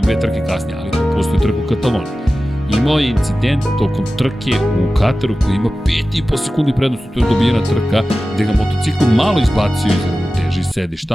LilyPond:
<<
  \new Staff \with { instrumentName = "Violin section" } { \time 4/4 \key fis \major \tempo 4 = 67 r1 | r1 | fis''1 | }
  \new Staff \with { instrumentName = "Nylon-string guitar" } { \time 4/4 \key fis \major cis''4 ais'8 gis'8 fis'4. r8 | b'4 gis'4 dis'4. r8 | ais'8 gis'4 fis'8 fis'8 dis'4 r8 | }
  \new Staff \with { instrumentName = "Grand piano" } { \time 4/4 \key fis \major <ais cis' dis' fis'>4 <ais cis' dis' gis'>4 <ais cis' dis' fis'>4 <ais cis' dis' fis'>8 <gis b dis' gis'>8~ | <gis b dis' gis'>4 <gis b dis' b'>4 <gis b dis' gis'>4 <gis b dis' eis'>4 | <gis ais cis' fis' gis'>4 <gis ais cis' fis' gis'>4 <gis ais cis' fis' gis'>8 <gis ais cis' fis' gis'>8 <gis ais cis' fis' gis'>4 | }
  \new Staff \with { instrumentName = "Grand piano" } { \clef bass \time 4/4 \key fis \major ais,4. r2 <gis, dis>8~ | <gis, dis>4 r2. | cis4. r2 r8 | }
  \new Staff \with { instrumentName = "Analog synth pad" } { \clef bass \time 4/4 \key fis \major << { dis'1~ | dis'1 | r1 | } \\ { <cis fis ais>2.~ <cis fis ais>8 <b, dis gis>8~ | <b, dis gis>1 | r1 | } >> }
  \new Staff \with { instrumentName = "Fingered electric bass" } { \clef bass \time 4/4 \key fis \major dis,4 dis,4~ dis,16 r16 cis,4 gis,,8~ | gis,,4 gis,,4~ gis,,16 r16 gis,,8 r4 | fis,,4. fis,,4 fis,,4 fis,,8 | }
  \new DrumStaff \with { instrumentName = "Drums" } \drummode { \time 4/4 <hh bd>8 hh8 <hh ss>8 <hh bd>8 hh16 hh16 <hh bd>8 <hh ss>8 <hh bd>8 | hh8 hh8 <hh ss>8 <hh bd>8 <hh bd>8 <hh bd>8 r4 | <cymc bd>8 hh8 <hh sn>8 <hh bd>8 hh16 hh16 <hh bd>8 <hh sn>8 hh8 | }
>>